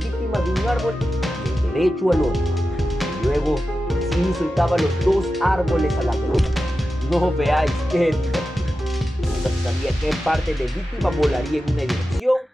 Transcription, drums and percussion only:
0.01 closed hi-hat
0.35 kick, closed hi-hat
0.46 closed hi-hat
0.56 kick, snare, clap, closed hi-hat
0.68 closed hi-hat
0.79 closed hi-hat
1.01 kick, closed hi-hat
1.12 closed hi-hat
1.23 snare, clap, closed hi-hat
1.35 closed hi-hat
1.46 kick, closed hi-hat
1.57 kick, closed hi-hat
2.12 kick, closed hi-hat
2.24 closed hi-hat
2.35 kick, closed hi-hat
2.46 closed hi-hat
2.57 closed hi-hat
2.79 kick, closed hi-hat
2.90 closed hi-hat
3.01 snare, clap, closed hi-hat
3.12 closed hi-hat
3.23 kick, closed hi-hat
3.35 closed hi-hat
3.46 closed hi-hat
3.57 closed hi-hat
3.90 kick, closed hi-hat
4.01 closed hi-hat
4.12 kick, snare, clap, closed hi-hat
4.24 closed hi-hat
4.35 closed hi-hat
4.57 kick, closed hi-hat
4.68 closed hi-hat
4.79 snare, clap, closed hi-hat
4.90 closed hi-hat
5.01 kick, closed hi-hat
5.12 closed hi-hat
5.23 closed hi-hat
5.35 closed hi-hat
5.46 kick
5.68 kick, closed hi-hat
5.79 closed hi-hat
5.90 kick, closed hi-hat
6.01 closed hi-hat
6.12 closed hi-hat
6.35 kick, closed hi-hat
6.46 closed hi-hat
6.56 snare, clap, closed hi-hat
6.68 closed hi-hat
6.79 kick, closed hi-hat
6.90 closed hi-hat
7.01 closed hi-hat
7.12 closed hi-hat
7.46 kick, closed hi-hat
7.57 closed hi-hat
7.68 kick, snare, clap, closed hi-hat
7.79 closed hi-hat
7.90 closed hi-hat
8.12 kick, closed hi-hat
8.23 closed hi-hat
8.34 snare, clap, closed hi-hat
8.46 closed hi-hat
8.57 kick, closed hi-hat
8.68 kick, closed hi-hat
8.79 closed hi-hat
8.86 closed hi-hat
8.90 closed hi-hat
8.94 closed hi-hat
8.96 closed hi-hat
9.01 kick, closed hi-hat
9.07 closed hi-hat
9.23 kick, closed hi-hat
9.35 closed hi-hat
9.46 kick, closed hi-hat
9.57 closed hi-hat
9.68 closed hi-hat
9.90 kick, closed hi-hat
10.01 closed hi-hat
10.12 snare, clap, closed hi-hat
10.23 closed hi-hat
10.35 kick, closed hi-hat
10.46 closed hi-hat
10.57 closed hi-hat
10.68 closed hi-hat
11.01 kick, closed hi-hat
11.12 closed hi-hat
11.23 kick, snare, clap, closed hi-hat
11.35 closed hi-hat
11.46 closed hi-hat
11.68 kick, closed hi-hat
11.79 closed hi-hat
11.90 snare, clap, closed hi-hat
12.01 closed hi-hat
12.12 kick, closed hi-hat

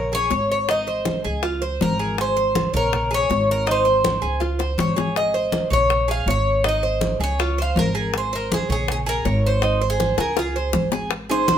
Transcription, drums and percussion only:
0.12 high bongo, high conga
0.31 high bongo, low bongo, high conga
0.69 high bongo, high conga
0.87 high bongo, high conga
1.05 high bongo, high conga
1.24 high bongo, high conga
1.43 high bongo, high conga
1.62 high bongo, high conga
1.81 high bongo, low bongo, high conga
2.18 high bongo, high conga
2.37 high bongo, high conga
2.55 high bongo, high conga
2.74 high bongo, high conga, low conga
2.93 high bongo, high conga, low conga
3.12 high bongo, high conga
3.30 high bongo, low bongo, high conga
3.67 high bongo, high conga
3.86 high bongo, high conga
4.04 high bongo, high conga
4.23 high bongo, high conga
4.41 high bongo, high conga
4.60 high bongo, high conga
4.78 low bongo, high conga
4.96 low bongo, high conga
5.16 high bongo, high conga
5.34 high bongo, high conga
5.52 high bongo, high conga
5.71 high bongo, high conga, low conga
5.90 high bongo, high conga
6.08 high bongo, high conga
6.27 high bongo, low bongo, high conga
6.64 high bongo, high conga
6.82 high bongo, high conga
7.01 high bongo, high conga
7.20 high bongo, high conga
7.39 high bongo, high conga
7.58 high bongo, high conga
7.76 high bongo, low bongo, high conga
8.14 high bongo, high conga
8.33 high bongo, high conga
8.52 high bongo, high conga
8.70 high bongo, high conga, low conga
8.88 high bongo, high conga, low conga
9.07 high bongo, high conga
9.25 high bongo, low bongo, high conga
9.62 high bongo, high conga
9.81 high bongo, high conga
10.00 high bongo, high conga
10.18 high bongo, high conga
10.37 high bongo, high conga
10.56 high conga
10.73 low bongo, high conga
10.92 low bongo
11.11 high bongo, high conga
11.30 high bongo, high conga
11.48 high bongo, high conga

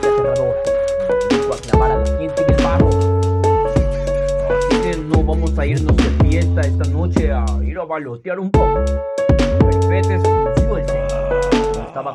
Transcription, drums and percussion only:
0.03 closed hi-hat
0.36 closed hi-hat
0.67 closed hi-hat
0.88 closed hi-hat
1.21 closed hi-hat
1.31 snare
1.42 closed hi-hat
1.52 closed hi-hat, open hi-hat
1.58 closed hi-hat
1.63 closed hi-hat
1.68 closed hi-hat
1.73 kick, closed hi-hat
2.06 closed hi-hat
2.37 closed hi-hat
2.48 kick
2.58 snare, closed hi-hat
2.80 kick
2.91 closed hi-hat
3.01 closed hi-hat
3.23 closed hi-hat
3.44 closed hi-hat
3.76 kick, closed hi-hat
4.07 closed hi-hat
4.28 closed hi-hat
4.62 closed hi-hat
4.71 snare
4.83 closed hi-hat
4.93 closed hi-hat
5.14 kick, closed hi-hat
5.47 closed hi-hat
5.77 closed hi-hat
5.89 kick
5.99 snare, closed hi-hat
6.20 kick
6.32 closed hi-hat
6.41 closed hi-hat
6.63 closed hi-hat
6.84 closed hi-hat
7.16 kick, closed hi-hat
7.47 closed hi-hat
8.54 kick, closed hi-hat
8.87 closed hi-hat
9.18 closed hi-hat
9.29 kick
9.39 snare, closed hi-hat
9.61 kick
9.72 closed hi-hat
9.82 closed hi-hat
10.03 closed hi-hat
10.25 closed hi-hat
10.57 kick, closed hi-hat
10.88 closed hi-hat
11.09 closed hi-hat
11.42 closed hi-hat
11.52 snare
11.64 closed hi-hat
11.74 closed hi-hat

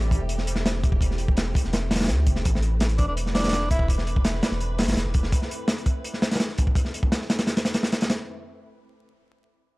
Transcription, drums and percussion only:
0.02 closed hi-hat
0.11 kick, closed hi-hat
0.29 closed hi-hat
0.38 snare
0.47 closed hi-hat
0.56 snare
0.66 snare, closed hi-hat
0.74 snare
0.84 kick, closed hi-hat
0.92 kick
1.01 kick, closed hi-hat
1.11 snare
1.18 closed hi-hat
1.28 kick
1.37 snare, closed hi-hat
1.47 snare
1.55 kick, closed hi-hat
1.64 snare
1.73 snare, closed hi-hat
1.91 snare, closed hi-hat
1.95 snare, closed hi-hat
2.00 snare, closed hi-hat
2.04 snare, closed hi-hat
2.08 snare, closed hi-hat
2.27 kick, closed hi-hat
2.36 snare
2.45 kick, closed hi-hat
2.55 snare
2.63 closed hi-hat
2.80 snare, closed hi-hat
2.89 closed hi-hat
2.98 kick, closed hi-hat
3.17 closed hi-hat
3.26 snare
3.35 snare, closed hi-hat
3.39 snare, closed hi-hat
3.44 snare, closed hi-hat
3.48 snare, closed hi-hat
3.53 snare, closed hi-hat
3.61 snare
3.71 kick, closed hi-hat
3.79 kick
3.88 kick, closed hi-hat
3.98 snare
4.07 closed hi-hat
4.16 kick
4.25 snare, closed hi-hat
4.34 snare
4.43 snare, closed hi-hat
4.51 snare
4.61 closed hi-hat
4.79 snare, closed hi-hat
4.82 snare, closed hi-hat
4.88 snare, closed hi-hat
4.92 snare, closed hi-hat
4.97 snare, closed hi-hat
5.14 kick, closed hi-hat
5.23 snare
5.32 kick, closed hi-hat
5.42 snare
5.51 closed hi-hat
5.68 snare, closed hi-hat
5.78 closed hi-hat
5.86 kick, closed hi-hat
6.05 closed hi-hat
6.14 snare
6.22 snare, closed hi-hat
6.32 snare, closed hi-hat
6.35 snare, closed hi-hat
6.40 snare, closed hi-hat
6.48 snare
6.58 kick, closed hi-hat
6.67 kick
6.75 kick, closed hi-hat
6.85 snare
6.94 closed hi-hat
7.03 kick
7.12 snare, closed hi-hat
7.21 snare
7.30 snare, closed hi-hat
7.39 snare, closed hi-hat
7.47 snare, closed hi-hat
7.57 snare, closed hi-hat
7.65 snare, closed hi-hat
7.74 snare, closed hi-hat
7.83 snare, closed hi-hat
7.92 snare, closed hi-hat
8.01 snare, closed hi-hat
8.10 snare, closed hi-hat

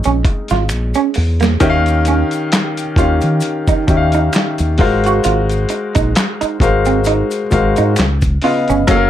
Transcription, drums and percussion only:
0.04 closed hi-hat, maracas
0.25 kick, closed hi-hat
0.48 snare, closed hi-hat, maracas
0.69 finger snap, closed hi-hat, maracas
0.94 closed hi-hat, maracas
1.14 open hi-hat, maracas
1.40 snare, closed hi-hat, maracas
1.60 kick, closed hi-hat, maracas
1.86 closed hi-hat, maracas
2.05 closed hi-hat, maracas
2.31 closed hi-hat, maracas
2.52 finger snap, snare, clap, closed hi-hat, maracas
2.77 closed hi-hat, maracas
2.96 kick, closed hi-hat, maracas
3.21 closed hi-hat, maracas
3.41 closed hi-hat, maracas
3.68 kick, closed hi-hat, maracas
3.88 kick, closed hi-hat, maracas
4.12 closed hi-hat, maracas
4.33 finger snap, snare, clap, closed hi-hat, maracas
4.58 closed hi-hat, maracas
4.78 kick, open hi-hat
5.04 closed hi-hat, maracas
5.24 closed hi-hat, maracas
5.50 closed hi-hat, maracas
5.69 closed hi-hat, maracas
5.95 kick, closed hi-hat, maracas
6.15 finger snap, snare, clap, closed hi-hat, maracas
6.41 closed hi-hat, maracas
6.60 kick, closed hi-hat, maracas
6.85 closed hi-hat, maracas
7.04 closed hi-hat, maracas
7.31 closed hi-hat, maracas
7.51 kick, closed hi-hat, maracas
7.76 closed hi-hat, maracas
7.96 finger snap, snare, clap, closed hi-hat, maracas
8.21 kick, closed hi-hat, maracas
8.42 open hi-hat
8.68 closed hi-hat, maracas
8.87 kick, closed hi-hat, maracas

